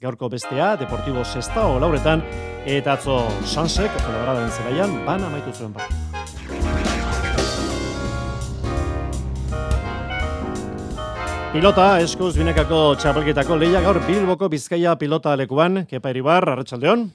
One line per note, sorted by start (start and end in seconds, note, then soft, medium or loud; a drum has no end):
0.42 0.75 D#4 medium
0.42 0.75 G#4 medium
0.42 0.74 C5 medium
0.42 0.75 F5 medium
0.78 0.89 C4 medium
0.78 0.89 F4 medium
0.78 0.89 G#4 medium
0.78 0.89 D#5 medium
0.88 1.43 F1 medium
0.88 1.11 C4 medium
0.88 1.11 F4 medium
0.88 1.11 G#4 medium
0.88 1.11 D#5 medium
0.88 kick soft
0.88 open hi-hat soft
1.13 1.46 D#4 medium
1.13 1.46 G#4 medium
1.13 1.46 C5 medium
1.13 1.46 F5 medium
1.25 closed hi-hat soft
1.47 1.59 F#1 medium
1.47 1.60 D#4 medium
1.47 1.56 G#4 medium
1.47 1.60 G#4 medium
1.47 1.56 C5 medium
1.47 1.60 C5 medium
1.47 1.56 D#5 medium
1.47 1.56 F5 medium
1.47 1.60 G5 medium
1.47 open hi-hat soft
1.60 2.15 G#1 medium
1.60 1.82 C4 medium
1.60 1.82 F4 medium
1.60 1.82 G#4 medium
1.60 1.82 D#5 medium
1.60 kick soft
1.60 open hi-hat soft
1.84 2.17 C4 medium
1.84 2.17 F4 medium
1.84 2.17 G#4 medium
1.84 2.17 D#5 medium
1.96 2.17 G#3 soft
1.96 2.17 C4 soft
1.96 2.17 D#4 soft
1.96 2.18 G4 soft
1.96 closed hi-hat soft
2.19 2.31 D#2 medium
2.19 2.55 G#3 medium
2.19 2.55 D4 medium
2.19 2.55 F#4 medium
2.19 2.55 A#4 medium
2.19 kick soft
2.32 2.65 E1 medium
2.32 kick soft
2.32 open hi-hat soft
2.56 2.91 G#3 medium
2.56 2.91 D4 medium
2.56 2.91 F#4 medium
2.56 2.91 B4 medium
2.68 3.01 B1 medium
2.68 closed hi-hat soft
2.91 3.04 A#3 medium
2.91 3.04 D4 medium
2.91 3.04 F#4 medium
2.91 3.00 G#4 medium
2.91 3.05 C#5 medium
2.91 3.00 D5 medium
2.91 3.00 E5 medium
2.91 3.00 F#5 medium
2.91 open hi-hat soft
3.04 3.72 G#1 medium
3.04 3.60 B3 medium
3.04 3.60 F#4 medium
3.04 3.60 G#4 medium
3.04 3.60 D5 medium
3.16 snare soft
3.26 3.72 G#3 medium
3.26 3.73 B3 soft
3.26 3.73 D4 medium
3.26 3.73 F#4 medium
3.26 snare medium
3.40 snare medium
3.52 snare medium
3.63 snare medium
3.75 4.30 D#2 medium
3.75 3.98 A#3 medium
3.75 3.98 F4 medium
3.75 4.30 G4 medium
3.75 3.98 G4 medium
3.75 4.30 C#5 medium
3.75 3.98 C#5 medium
3.75 4.30 D#5 medium
3.75 4.30 F5 medium
3.75 kick medium
3.75 crash medium
3.98 4.35 C#4 medium
3.98 4.35 G4 medium
3.98 4.35 A#4 medium
3.98 4.35 D#5 medium
3.98 kick medium
3.98 ride medium
4.34 4.47 C#4 medium
4.34 4.47 G4 medium
4.34 4.47 A#4 medium
4.34 4.47 F5 medium
4.34 muted upright bass stroke soft
4.34 open hi-hat soft
4.47 5.15 A#1 medium
4.47 4.69 A#3 medium
4.47 4.68 F4 medium
4.47 4.69 G4 medium
4.47 4.69 C#5 medium
4.47 kick soft
4.47 open hi-hat soft
4.69 5.16 G3 medium
4.69 5.16 A#3 medium
4.69 4.82 A#3 medium
4.69 5.16 C#4 medium
4.69 5.16 D#4 medium
4.69 4.81 F4 medium
4.69 5.16 F4 medium
4.69 4.82 G4 medium
4.69 4.82 C#5 medium
4.82 5.06 G3 medium
4.82 5.06 C#4 medium
4.82 5.06 F4 medium
4.82 5.06 A#4 medium
4.82 closed hi-hat medium
5.06 5.55 A#3 medium
5.06 5.55 D#4 medium
5.06 5.55 F#4 medium
5.06 5.55 C5 medium
5.18 5.87 G#1 medium
5.18 kick soft
5.18 open hi-hat soft
5.54 closed hi-hat medium
5.77 5.86 G#4 medium
5.77 5.86 A#4 medium
5.77 5.86 C5 medium
5.77 5.86 F#5 loud
5.90 6.58 D#2 medium
5.90 kick soft
5.90 open hi-hat soft
6.13 6.22 G#4 medium
6.13 6.22 A#4 medium
6.13 6.22 C5 medium
6.13 6.22 G#5 medium
6.26 closed hi-hat medium
6.49 6.95 G3 medium
6.49 6.95 A#3 medium
6.49 6.95 C#4 medium
6.49 6.95 D#4 medium
6.49 6.96 F4 medium
6.49 open hi-hat soft
6.62 7.30 D#2 medium
6.62 6.84 C#4 medium
6.62 6.84 G4 medium
6.62 6.84 A#4 medium
6.62 6.84 D#5 loud
6.62 kick soft
6.62 open hi-hat soft
6.84 7.22 C#4 medium
6.84 6.93 G4 medium
6.84 7.22 G4 medium
6.84 7.20 A#4 medium
6.84 6.93 C#5 medium
6.84 6.93 D#5 medium
6.84 6.93 F5 medium
6.84 7.22 F5 medium
6.84 snare medium
6.84 ride medium
7.21 7.33 F4 medium
7.21 7.32 A#4 medium
7.21 7.33 C#5 medium
7.21 7.33 G5 medium
7.21 open hi-hat soft
7.33 7.67 A#1 medium
7.33 7.55 C#4 medium
7.33 7.55 G4 medium
7.33 7.55 A#4 medium
7.33 7.55 D#5 loud
7.33 kick soft
7.33 open hi-hat soft
7.45 snare soft
7.55 8.02 G3 medium
7.55 8.02 A#3 medium
7.55 8.02 C#4 medium
7.55 7.68 C#4 medium
7.55 8.03 D#4 medium
7.55 8.03 F4 medium
7.55 7.68 G4 medium
7.55 7.68 A#4 medium
7.55 7.68 D#5 medium
7.55 snare soft
7.69 8.02 B1 medium
7.69 7.92 G#3 medium
7.69 7.92 C#4 medium
7.69 7.91 F4 medium
7.69 7.92 C5 medium
7.69 closed hi-hat medium
7.92 8.41 A#3 medium
7.92 8.41 F4 medium
7.92 8.41 G#4 medium
7.92 8.41 C#5 medium
8.05 8.49 A#1 medium
8.05 kick soft
8.05 open hi-hat soft
8.41 closed hi-hat medium
8.52 8.63 F2 medium
8.63 8.75 A#2 medium
8.63 9.10 G3 medium
8.63 9.10 A#3 medium
8.63 9.10 C#4 soft
8.63 9.10 D#4 medium
8.63 9.10 F4 medium
8.63 9.10 G4 medium
8.63 9.10 C#5 medium
8.63 9.10 D#5 medium
8.63 snare soft
8.63 open hi-hat soft
8.76 9.10 D#2 medium
8.76 kick soft
8.76 open hi-hat soft
9.12 9.45 A#1 medium
9.12 closed hi-hat medium
9.35 open hi-hat soft
9.48 9.81 G#1 medium
9.48 9.71 C4 medium
9.48 9.71 F#4 medium
9.48 9.71 A#4 medium
9.48 9.71 D#5 medium
9.48 kick soft
9.48 open hi-hat soft
9.71 10.08 D#4 medium
9.71 10.08 A#4 medium
9.71 10.08 C5 medium
9.71 10.08 F5 medium
9.71 kick medium
9.71 ride medium
9.83 10.17 F#1 medium
9.83 9.99 F#4 medium
9.83 10.00 G#4 medium
9.83 9.99 A#4 medium
9.83 9.99 C5 medium
10.09 10.20 D#4 medium
10.09 10.20 A#4 medium
10.09 10.20 C5 medium
10.09 10.20 F#5 medium
10.19 10.53 D#2 medium
10.19 10.42 C4 medium
10.19 10.42 F#4 medium
10.19 10.42 A#4 medium
10.19 10.42 D#5 medium
10.19 kick soft
10.19 open hi-hat soft
10.41 10.88 G#3 medium
10.41 10.88 A#3 medium
10.41 10.89 C4 medium
10.41 10.56 C4 medium
10.41 10.89 D#4 medium
10.41 10.89 F#4 medium
10.41 10.55 F#4 medium
10.41 10.55 A#4 medium
10.41 10.55 D#5 medium
10.55 10.89 E2 medium
10.55 closed hi-hat medium
10.78 open hi-hat soft
10.90 11.24 A1 medium
10.90 kick soft
10.90 open hi-hat soft
10.95 11.15 C4 medium
10.95 11.15 F#4 medium
10.95 11.15 A4 medium
10.95 11.15 D#5 medium
11.14 11.49 D#4 medium
11.14 11.60 F#4 medium
11.14 11.60 A4 medium
11.14 11.49 A4 medium
11.14 11.60 C5 medium
11.14 11.60 D#5 medium
11.14 11.49 F5 medium
11.18 11.49 C5 medium
11.27 11.60 E2 medium
11.27 closed hi-hat medium
11.52 11.64 D#4 medium
11.52 11.64 A4 medium
11.52 11.64 C5 medium
11.52 11.64 F#5 medium
11.63 12.31 D#2 medium
11.63 11.85 C4 medium
11.63 11.85 F#4 medium
11.63 11.85 A4 medium
11.63 11.85 D#5 loud
11.63 kick soft
11.63 open hi-hat soft
11.87 11.93 C4 medium
11.87 11.93 F#4 medium
11.87 11.93 A4 medium
11.87 11.93 D#5 medium
11.87 snare soft
11.97 12.18 A3 medium
11.97 12.19 B3 medium
11.97 12.19 C4 medium
11.97 12.19 D#4 medium
11.97 12.19 F#4 medium
11.97 closed hi-hat medium
12.22 open hi-hat soft
12.34 13.02 D#2 medium
12.34 12.57 A#3 medium
12.34 12.57 F4 medium
12.34 12.58 G4 medium
12.34 12.57 C#5 medium
12.34 kick soft
12.34 open hi-hat soft
12.57 12.95 C#4 medium
12.57 12.95 G4 medium
12.57 12.95 A#4 medium
12.57 12.95 D#5 medium
12.57 kick medium
12.57 ride medium
12.93 13.28 C#4 medium
12.93 13.28 G4 medium
12.93 13.28 A#4 medium
12.93 13.28 F5 medium
12.93 open hi-hat soft
13.05 13.74 A#1 medium
13.05 kick soft
13.05 open hi-hat soft
13.40 13.62 F3 medium
13.40 13.62 A#3 soft
13.40 13.62 C#4 medium
13.40 13.62 D#4 medium
13.40 13.63 G4 medium
13.40 closed hi-hat medium
13.45 13.65 C#4 medium
13.45 13.65 G4 medium
13.45 13.65 A#4 medium
13.45 13.65 D#5 medium
13.64 14.36 A#3 medium
13.64 13.73 F4 medium
13.64 13.73 G4 medium
13.64 14.36 G4 medium
13.64 13.73 C#5 medium
13.64 13.73 D#5 loud
13.64 snare soft
13.64 open hi-hat soft
13.69 14.36 F4 medium
13.69 14.36 C#5 medium
13.77 14.32 D#2 medium
13.77 13.98 F3 medium
13.77 13.98 A#3 medium
13.77 13.98 C#4 medium
13.77 13.98 D#4 medium
13.77 14.31 F4 medium
13.77 14.31 G4 medium
13.77 13.99 G4 medium
13.77 14.31 C#5 medium
13.77 14.31 D#5 medium
13.77 kick soft
13.77 open hi-hat soft
14.00 snare soft
14.13 closed hi-hat medium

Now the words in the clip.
Gaurko bestea, Deportivo Sestao lauretan, eta atzo Sansek, Fuelabaradaren zelaian, bana amaitu zuen partidua. Pilota, eskuz binekako txapelketako leia gaur Bilboko Bizkaia pilota lekuan, Kepa Iribar, Arratxaldeon.